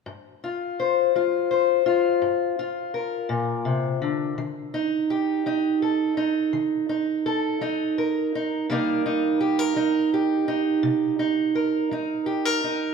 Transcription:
\new Staff \with { instrumentName = "Steel-string acoustic guitar" } { \time 12/8 \key g \minor \tempo 4. = 56 << { r8 f'8 c''8 f'8 c''8 f'4 f'8 bes'2 | r8 ees'8 g'8 ees'8 a'8 ees'4 ees'8 a'8 ees'8 bes'8 ees'8 | <g bes ees' bes'>8 ees'8 g'16 bes'16 ees'8 g'8 ees'4 ees'8 bes'8 ees'8 g'16 bes'16 ees'8 | } \\ { g,4 r8 g4 r8 g,4 r8 bes,8 c8 d8 | ees4 r8 g4 r8 ees4 r8 g4 r8 | c4 r8 g4 r8 c4 r8 g4 r8 | } >> }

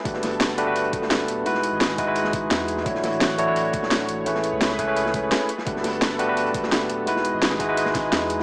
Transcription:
<<
  \new Staff \with { instrumentName = "Analog synth pad" } { \time 4/4 \key g \lydian \tempo 4 = 171 << { b1 | dis''1 | cis''1~ | cis''2.~ cis''8 b8~ |
b1 | dis''1 | } \\ { a'1 | gis'1 | <e fis'>1 | <gis' b'>2.~ <gis' b'>8 a'8~ |
a'1 | gis'1 | } >> }
  \new Staff \with { instrumentName = "Tine electric piano" } { \time 4/4 \key g \lydian <a d' fis' g' b'>4. <a d' fis' g' b'>16 <a d' fis' g' b'>16 r2 | <gis dis' e' fis' b'>4. <gis dis' e' fis' b'>16 <gis dis' e' fis' b'>16 r2 | <a d' e' fis' cis''>4. <a d' e' fis' cis''>16 <a d' e' fis' cis''>16 r2 | <a cis' e' gis' b'>4. <a cis' e' gis' b'>16 <a cis' e' gis' b'>16 r2 |
<a d' fis' g' b'>4. <a d' fis' g' b'>16 <a d' fis' g' b'>16 r2 | <gis dis' e' fis' b'>4. <gis dis' e' fis' b'>16 <gis dis' e' fis' b'>16 r2 | }
  \new Staff \with { instrumentName = "Sub bass" } { \clef bass \time 4/4 \key g \lydian g,,2.~ g,,8 d,,8 | e,,8. gis,,2~ gis,,16 e,4 | d,,2.~ d,,8 a,,8 | a,,8. cis,2~ cis,16 r4 |
g,,2.~ g,,8 d,,8 | e,,8. gis,,2~ gis,,16 e,4 | }
  \new DrumStaff \with { instrumentName = "Drums" } \drummode { \time 4/4 <hh bd>16 sn16 <hh hho sn>16 hh16 <hh sn>8 hh8 hh16 hh16 <hh bd>16 sn16 <hh sn>16 hh16 hh8 | hh16 sn16 hh8 <hh sn>16 sn16 <hh bd>8 hh16 sn16 <hh bd>8 <hh sn>8 hh16 sn16 | <hh bd>16 sn16 <hh hho sn>16 hh16 <hh sn>8 hh8 hh8 <hh bd>16 sn16 <hh sn>16 hh16 hh8 | hh16 sn16 hh8 <hh sn>16 sn16 <hh bd>8 hh16 sn16 <hh bd>8 <hh sn>8 hh16 sn16 |
<hh bd>16 sn16 <hh hho sn>16 hh16 <hh sn>8 hh8 hh16 hh16 <hh bd>16 sn16 <hh sn>16 hh16 hh8 | hh16 sn16 hh8 <hh sn>16 sn16 <hh bd>8 hh16 sn16 <hh bd sn>8 <hh sn>8 hh8 | }
>>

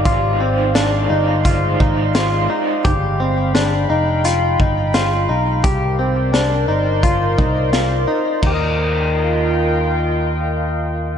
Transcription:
<<
  \new Staff \with { instrumentName = "Ambient pad" } { \time 4/4 \key ees \major \tempo 4 = 86 << { <d'' f'' c'''>1 | <g'' b''>1 | <c'' d'' c'''>1 | <f' bes' ees'' f'' g''>1 | } \\ { aes1~ | aes1 | bes'1 | r1 | } >> }
  \new Staff \with { instrumentName = "Overdriven electric guitar" } { \time 4/4 \key ees \major <aes ees' f' c''>8 <ees' f' c''>8 <aes ees' f' c''>8 <ees' f' c''>8 <aes ees' f' c''>8 <ees' f' c''>8 <aes ees' f' c''>8 <ees' f' c''>8 | r1 | r1 | r1 | }
  \new Staff \with { instrumentName = "Clean electric guitar" } { \time 4/4 \key ees \major f'8 c'8 d'8 ees'8 f'8 ees'8 f'8 ees'8 | g'8 c'8 d'8 ees'8 f'8 ees'8 f'8 ees'8 | g'8 c'8 d'8 ees'8 f'8 ees'8 f'8 ees'8 | <ees' g' bes' ees''>1 | }
  \new Staff \with { instrumentName = "Picked electric bass" } { \clef bass \time 4/4 \key ees \major r4. g,,4 aes,,4 r8 | g,,4. f,,4 g,,4 b,,8 | c,4. g,,4 c,4 r8 | ees,1 | }
  \new DrumStaff \with { instrumentName = "Drums" } \drummode { \time 4/4 <hh bd>4 <hh sn>4 <hh bd>8 bd8 <hh sn>4 | <hh bd>4 <hh sn>4 hh8 bd8 <hh sn>4 | <hh bd>4 <hh sn>4 <hh bd>8 bd8 <hh sn>4 | <cymc bd>4 r4 r4 r4 | }
>>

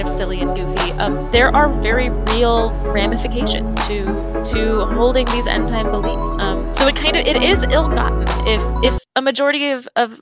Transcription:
<<
  \new Staff \with { instrumentName = "Synth bell" } { \time 4/4 \key fis \minor \tempo 4 = 160 r1 | r1 | r1 | fis'''8 e'''16 cis'''16 cis'''16 r8. b''16 b''16 r8. cis'''8 r16 |
b''8 cis'''16 cis'''16 cis'''16 r2 r8. | fis'''8 e'''16 cis'''16 cis'''16 r8. b''16 b''16 cis'''16 cis'''16 r16 b''8 r16 | }
  \new Staff \with { instrumentName = "Supersaw synth" } { \time 4/4 \key fis \minor <d' fis' a' cis'' fis''>4 <d' fis' a' cis'' fis''>4.~ <d' fis' a' cis'' fis''>16 <d' fis' a' cis'' a''>8. <a e' gis' cis'' gis''>8 | <a e' gis' cis'' fis''>4 <a e' gis' cis'' fis''>4.~ <a e' gis' cis'' fis''>16 <a e' gis' cis'' gis''>8. <a e' gis' cis'' gis''>8 | <a e' gis' cis'' fis''>4 <a e' gis' cis'' fis''>4.~ <a e' gis' cis'' fis''>16 <a e' gis' cis'' gis''>8. <a e' gis' cis'' gis''>8 | <b e' gis' d'' e''>4 <b e' gis' d'' e''>4.~ <b e' gis' d'' e''>16 <b e' gis' d'' fis''>8. <b e' gis' d'' fis''>8 |
<b e' gis' d'' e''>4 <b e' gis' d'' e''>4.~ <b e' gis' d'' e''>16 <b e' gis' d'' fis''>8. <b e' gis' d'' fis''>8 | <b fis' a' cis'' e''>4 <b fis' a' cis'' e''>4.~ <b fis' a' cis'' e''>16 <b fis' a' cis'' fis''>8. <b fis' a' cis'' fis''>8 | }
  \new Staff \with { instrumentName = "Grand piano" } { \time 4/4 \key fis \minor <a e' fis' cis''>2.~ <a e' fis' cis''>8 <a cis' e' gis'>8~ | <a cis' e' gis'>1~ | <a cis' e' gis'>2.~ <a cis' e' gis'>8 r8 | <b d' fis' gis'>1~ |
<b d' fis' gis'>1 | <b cis' e' fis'>1 | }
  \new Staff \with { instrumentName = "Ambient pad" } { \time 4/4 \key fis \minor <d fis' cis''>2.~ <d fis' cis''>8 <e a gis'>8~ | <e a gis'>1~ | <e a gis'>1 | <d gis e'>1~ |
<d gis e'>1 | <cis b fis'>1 | }
  \new Staff \with { instrumentName = "808-style bass" } { \clef bass \time 4/4 \key fis \minor d,,2.~ d,,8 fis,,8~ | fis,,1~ | fis,,1 | e,,1~ |
e,,1 | a,,1 | }
  \new DrumStaff \with { instrumentName = "Drums" } \drummode { \time 4/4 r4 r4 hc4 r4 | r4 r4 hc4 r4 | r4 r4 hc4 r4 | r4 r4 hc4 r4 |
r4 r4 hc4 r4 | r4 r4 hc4 r4 | }
>>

